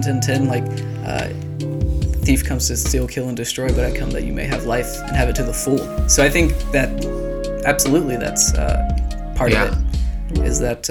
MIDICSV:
0, 0, Header, 1, 7, 480
1, 0, Start_track
1, 0, Tempo, 833333
1, 204, Time_signature, 4, 2, 24, 8
1, 6164, End_track
2, 0, Start_track
2, 0, Title_t, "Soft synth lead"
2, 0, Program_c, 0, 80
2, 0, Note_on_c, 0, 78, 91
2, 211, Note_on_c, 0, 79, 102
2, 220, Note_off_c, 0, 78, 0
2, 688, Note_off_c, 0, 79, 0
2, 2853, Note_on_c, 0, 77, 121
2, 3095, Note_on_c, 0, 75, 111
2, 3103, Note_off_c, 0, 77, 0
2, 3575, Note_on_c, 0, 73, 107
2, 3583, Note_off_c, 0, 75, 0
2, 4049, Note_off_c, 0, 73, 0
2, 4055, Note_on_c, 0, 73, 100
2, 4534, Note_on_c, 0, 77, 110
2, 4542, Note_off_c, 0, 73, 0
2, 5489, Note_off_c, 0, 77, 0
2, 6164, End_track
3, 0, Start_track
3, 0, Title_t, "Synth pluck"
3, 0, Program_c, 1, 84
3, 2603, Note_on_c, 1, 73, 70
3, 2753, Note_on_c, 1, 77, 56
3, 2904, Note_on_c, 1, 80, 55
3, 3442, Note_off_c, 1, 73, 0
3, 3577, Note_off_c, 1, 77, 0
3, 3712, Note_off_c, 1, 80, 0
3, 4768, Note_on_c, 1, 75, 75
3, 5237, Note_off_c, 1, 75, 0
3, 5244, Note_on_c, 1, 75, 53
3, 6082, Note_off_c, 1, 75, 0
3, 6164, End_track
4, 0, Start_track
4, 0, Title_t, "Tine electric piano"
4, 0, Program_c, 2, 4
4, 0, Control_c, 2, 64, 127
4, 0, Note_on_c, 2, 50, 79
4, 0, Note_on_c, 2, 62, 73
4, 0, Note_on_c, 2, 64, 75
4, 0, Note_on_c, 2, 67, 74
4, 0, Note_on_c, 2, 72, 83
4, 167, Note_off_c, 2, 50, 0
4, 174, Note_off_c, 2, 62, 0
4, 181, Note_off_c, 2, 64, 0
4, 188, Note_off_c, 2, 67, 0
4, 190, Note_on_c, 2, 50, 64
4, 195, Note_off_c, 2, 72, 0
4, 198, Note_on_c, 2, 62, 60
4, 205, Note_on_c, 2, 64, 59
4, 211, Note_on_c, 2, 67, 59
4, 218, Note_on_c, 2, 71, 73
4, 904, Note_off_c, 2, 50, 0
4, 910, Note_off_c, 2, 62, 0
4, 911, Note_on_c, 2, 50, 54
4, 917, Note_off_c, 2, 64, 0
4, 917, Note_on_c, 2, 62, 53
4, 924, Note_off_c, 2, 67, 0
4, 924, Note_on_c, 2, 64, 53
4, 931, Note_off_c, 2, 71, 0
4, 931, Note_on_c, 2, 67, 50
4, 938, Note_on_c, 2, 72, 64
4, 1637, Note_off_c, 2, 50, 0
4, 1641, Note_off_c, 2, 62, 0
4, 1644, Note_off_c, 2, 64, 0
4, 1647, Note_off_c, 2, 67, 0
4, 1651, Note_off_c, 2, 72, 0
4, 1651, Control_c, 2, 64, 0
4, 2096, Note_on_c, 2, 51, 85
4, 2110, Note_on_c, 2, 63, 76
4, 2124, Note_on_c, 2, 65, 72
4, 2137, Note_on_c, 2, 68, 77
4, 2151, Note_on_c, 2, 73, 91
4, 2243, Control_c, 2, 64, 127
4, 4007, Note_off_c, 2, 51, 0
4, 4014, Note_off_c, 2, 63, 0
4, 4016, Note_on_c, 2, 51, 66
4, 4021, Note_off_c, 2, 65, 0
4, 4028, Note_off_c, 2, 68, 0
4, 4031, Note_on_c, 2, 63, 64
4, 4035, Note_off_c, 2, 73, 0
4, 4045, Note_on_c, 2, 65, 63
4, 4058, Note_on_c, 2, 68, 65
4, 4073, Note_on_c, 2, 73, 77
4, 5927, Note_off_c, 2, 51, 0
4, 5934, Note_off_c, 2, 63, 0
4, 5937, Note_on_c, 2, 52, 81
4, 5941, Note_off_c, 2, 65, 0
4, 5948, Note_off_c, 2, 68, 0
4, 5951, Note_on_c, 2, 62, 74
4, 5955, Note_off_c, 2, 73, 0
4, 5964, Note_on_c, 2, 66, 76
4, 5972, Control_c, 2, 64, 0
4, 5978, Note_on_c, 2, 69, 75
4, 5992, Note_on_c, 2, 76, 92
4, 6057, Control_c, 2, 64, 127
4, 6164, Note_off_c, 2, 52, 0
4, 6164, Note_off_c, 2, 62, 0
4, 6164, Note_off_c, 2, 66, 0
4, 6164, Note_off_c, 2, 69, 0
4, 6164, Note_off_c, 2, 76, 0
4, 6164, End_track
5, 0, Start_track
5, 0, Title_t, "Ambient pad"
5, 0, Program_c, 3, 92
5, 0, Note_on_c, 3, 50, 77
5, 0, Note_on_c, 3, 60, 73
5, 0, Note_on_c, 3, 64, 88
5, 0, Note_on_c, 3, 67, 73
5, 185, Note_off_c, 3, 60, 0
5, 204, Note_on_c, 3, 47, 72
5, 1621, Note_off_c, 3, 50, 0
5, 1621, Note_off_c, 3, 64, 0
5, 1621, Note_off_c, 3, 67, 0
5, 1630, Note_off_c, 3, 47, 0
5, 2123, Note_on_c, 3, 51, 79
5, 2124, Note_on_c, 3, 56, 76
5, 2124, Note_on_c, 3, 61, 73
5, 2124, Note_on_c, 3, 65, 93
5, 4025, Note_off_c, 3, 65, 0
5, 4044, Note_on_c, 3, 63, 86
5, 5941, Note_off_c, 3, 51, 0
5, 5941, Note_off_c, 3, 56, 0
5, 5941, Note_off_c, 3, 61, 0
5, 5945, Note_off_c, 3, 63, 0
5, 6164, End_track
6, 0, Start_track
6, 0, Title_t, "808-style bass"
6, 0, Program_c, 4, 38
6, 0, Note_on_c, 4, 45, 106
6, 684, Note_on_c, 4, 42, 93
6, 692, Note_off_c, 4, 45, 0
6, 864, Note_on_c, 4, 45, 93
6, 872, Note_off_c, 4, 42, 0
6, 1035, Note_off_c, 4, 45, 0
6, 1044, Note_on_c, 4, 38, 99
6, 1159, Note_off_c, 4, 38, 0
6, 1162, Note_on_c, 4, 38, 101
6, 1278, Note_off_c, 4, 38, 0
6, 1284, Note_on_c, 4, 38, 97
6, 1630, Note_off_c, 4, 38, 0
6, 2124, Note_on_c, 4, 27, 110
6, 2941, Note_off_c, 4, 27, 0
6, 2964, Note_on_c, 4, 27, 102
6, 3194, Note_off_c, 4, 27, 0
6, 3444, Note_on_c, 4, 27, 104
6, 3675, Note_off_c, 4, 27, 0
6, 3684, Note_on_c, 4, 27, 103
6, 4861, Note_off_c, 4, 27, 0
6, 4884, Note_on_c, 4, 27, 100
6, 5461, Note_off_c, 4, 27, 0
6, 5484, Note_on_c, 4, 27, 101
6, 5599, Note_off_c, 4, 27, 0
6, 5604, Note_on_c, 4, 29, 102
6, 5949, Note_off_c, 4, 29, 0
6, 5964, Note_on_c, 4, 28, 100
6, 6164, Note_off_c, 4, 28, 0
6, 6164, End_track
7, 0, Start_track
7, 0, Title_t, "Drums"
7, 204, Note_on_c, 9, 42, 74
7, 262, Note_off_c, 9, 42, 0
7, 445, Note_on_c, 9, 42, 65
7, 503, Note_off_c, 9, 42, 0
7, 682, Note_on_c, 9, 42, 62
7, 685, Note_on_c, 9, 26, 113
7, 740, Note_off_c, 9, 42, 0
7, 742, Note_off_c, 9, 26, 0
7, 923, Note_on_c, 9, 42, 65
7, 981, Note_off_c, 9, 42, 0
7, 1043, Note_on_c, 9, 36, 90
7, 1101, Note_off_c, 9, 36, 0
7, 1162, Note_on_c, 9, 36, 85
7, 1164, Note_on_c, 9, 42, 69
7, 1220, Note_off_c, 9, 36, 0
7, 1222, Note_off_c, 9, 42, 0
7, 1284, Note_on_c, 9, 36, 90
7, 1341, Note_off_c, 9, 36, 0
7, 1406, Note_on_c, 9, 42, 50
7, 1463, Note_off_c, 9, 42, 0
7, 1644, Note_on_c, 9, 36, 101
7, 1645, Note_on_c, 9, 38, 84
7, 1701, Note_off_c, 9, 36, 0
7, 1702, Note_off_c, 9, 38, 0
7, 2124, Note_on_c, 9, 36, 112
7, 2124, Note_on_c, 9, 42, 75
7, 2124, Note_on_c, 9, 49, 102
7, 2181, Note_off_c, 9, 49, 0
7, 2182, Note_off_c, 9, 36, 0
7, 2182, Note_off_c, 9, 42, 0
7, 2366, Note_on_c, 9, 42, 71
7, 2424, Note_off_c, 9, 42, 0
7, 2602, Note_on_c, 9, 42, 67
7, 2605, Note_on_c, 9, 38, 117
7, 2660, Note_off_c, 9, 42, 0
7, 2662, Note_off_c, 9, 38, 0
7, 2844, Note_on_c, 9, 42, 45
7, 2902, Note_off_c, 9, 42, 0
7, 2925, Note_on_c, 9, 42, 57
7, 2964, Note_on_c, 9, 36, 101
7, 2982, Note_off_c, 9, 42, 0
7, 3004, Note_on_c, 9, 42, 75
7, 3021, Note_off_c, 9, 36, 0
7, 3062, Note_off_c, 9, 42, 0
7, 3085, Note_on_c, 9, 42, 70
7, 3142, Note_off_c, 9, 42, 0
7, 3326, Note_on_c, 9, 42, 57
7, 3384, Note_off_c, 9, 42, 0
7, 3444, Note_on_c, 9, 36, 90
7, 3502, Note_off_c, 9, 36, 0
7, 3561, Note_on_c, 9, 42, 69
7, 3566, Note_on_c, 9, 38, 110
7, 3618, Note_off_c, 9, 42, 0
7, 3624, Note_off_c, 9, 38, 0
7, 3684, Note_on_c, 9, 36, 98
7, 3741, Note_off_c, 9, 36, 0
7, 3802, Note_on_c, 9, 42, 72
7, 3860, Note_off_c, 9, 42, 0
7, 4045, Note_on_c, 9, 42, 80
7, 4103, Note_off_c, 9, 42, 0
7, 4286, Note_on_c, 9, 42, 69
7, 4344, Note_off_c, 9, 42, 0
7, 4523, Note_on_c, 9, 42, 66
7, 4525, Note_on_c, 9, 38, 125
7, 4581, Note_off_c, 9, 42, 0
7, 4583, Note_off_c, 9, 38, 0
7, 4765, Note_on_c, 9, 42, 43
7, 4822, Note_off_c, 9, 42, 0
7, 4845, Note_on_c, 9, 42, 57
7, 4884, Note_on_c, 9, 36, 98
7, 4902, Note_off_c, 9, 42, 0
7, 4924, Note_on_c, 9, 42, 73
7, 4941, Note_off_c, 9, 36, 0
7, 4982, Note_off_c, 9, 42, 0
7, 5003, Note_on_c, 9, 36, 90
7, 5005, Note_on_c, 9, 42, 72
7, 5061, Note_off_c, 9, 36, 0
7, 5063, Note_off_c, 9, 42, 0
7, 5124, Note_on_c, 9, 36, 93
7, 5182, Note_off_c, 9, 36, 0
7, 5246, Note_on_c, 9, 42, 58
7, 5304, Note_off_c, 9, 42, 0
7, 5480, Note_on_c, 9, 42, 66
7, 5486, Note_on_c, 9, 38, 110
7, 5538, Note_off_c, 9, 42, 0
7, 5544, Note_off_c, 9, 38, 0
7, 5604, Note_on_c, 9, 36, 99
7, 5661, Note_off_c, 9, 36, 0
7, 5723, Note_on_c, 9, 46, 72
7, 5724, Note_on_c, 9, 36, 95
7, 5780, Note_off_c, 9, 46, 0
7, 5781, Note_off_c, 9, 36, 0
7, 5964, Note_on_c, 9, 36, 123
7, 5965, Note_on_c, 9, 42, 77
7, 6022, Note_off_c, 9, 36, 0
7, 6022, Note_off_c, 9, 42, 0
7, 6164, End_track
0, 0, End_of_file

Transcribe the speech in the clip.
10 10, like, uh, thief comes to steal, kill, and destroy, but I come that you may have life and have it to the full. So I think that absolutely that's uh, part Yeah. of it, is that